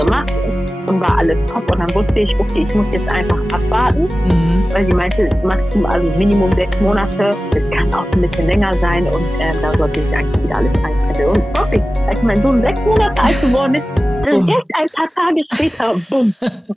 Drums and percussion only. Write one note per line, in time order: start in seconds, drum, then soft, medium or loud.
0.07 kick medium
0.07 cross-stick loud
0.07 open hi-hat medium
0.28 finger snap loud
0.28 closed hi-hat medium
0.68 closed hi-hat medium
0.88 closed hi-hat medium
1.08 kick loud
1.08 closed hi-hat medium
1.48 closed hi-hat medium
1.69 kick medium
1.69 cross-stick loud
1.89 finger snap loud
1.89 closed hi-hat medium
2.09 kick loud
2.29 closed hi-hat medium
2.49 closed hi-hat medium
2.69 closed hi-hat medium
3.09 closed hi-hat medium
3.30 kick loud
3.30 cross-stick loud
3.50 finger snap loud
3.50 closed hi-hat medium
3.90 kick medium
3.90 closed hi-hat medium
4.10 closed hi-hat medium
4.30 kick loud
4.30 closed hi-hat medium
4.30 crash loud
4.70 closed hi-hat medium
4.91 kick loud
4.91 cross-stick loud
5.11 finger snap loud
5.11 closed hi-hat medium
5.31 kick loud
5.51 closed hi-hat medium
5.71 closed hi-hat medium
5.91 closed hi-hat medium
6.31 closed hi-hat medium
6.52 kick medium
6.52 cross-stick loud
6.52 open hi-hat medium
6.72 finger snap loud
6.72 closed hi-hat medium
7.12 closed hi-hat medium
7.32 closed hi-hat medium
7.52 kick loud
7.52 closed hi-hat medium
7.93 closed hi-hat medium
8.13 kick loud
8.13 cross-stick loud
8.33 finger snap loud
8.33 closed hi-hat medium
8.53 kick loud
8.73 closed hi-hat medium
8.93 closed hi-hat medium
9.13 closed hi-hat medium
9.54 closed hi-hat medium
9.74 kick medium
9.74 cross-stick loud
9.94 finger snap loud
9.94 closed hi-hat medium
10.34 kick loud
10.34 closed hi-hat medium
10.55 closed hi-hat medium
10.74 kick loud
10.74 closed hi-hat medium
11.15 closed hi-hat medium
11.35 kick medium
11.35 cross-stick loud
11.55 finger snap loud
11.55 closed hi-hat medium
11.75 kick loud
11.95 closed hi-hat medium
12.16 closed hi-hat medium
12.36 closed hi-hat medium
12.76 closed hi-hat medium
12.96 kick medium
12.96 cross-stick loud
12.96 open hi-hat medium
13.16 finger snap loud
13.16 closed hi-hat medium
13.56 closed hi-hat medium
13.77 closed hi-hat medium
13.97 kick loud
13.97 closed hi-hat medium